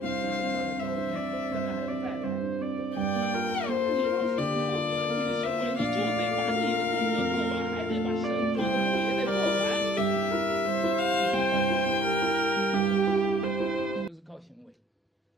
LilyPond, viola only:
\new Staff \with { instrumentName = "Viola" } { \time 4/4 \key c \mixolydian \tempo 4 = 86 c''4 c''8 d''8 c''8 d''8 c''8 d''8 | d''8 bes'8 a'8 bes'8 g'8 a'8 bes'8 c''8 | d''4 bes'2 a'8 d''8 | c''4 bes'8 a'8 g'8 bes'8 c''4~ |
c''4 bes'4 g'4 c''4 | }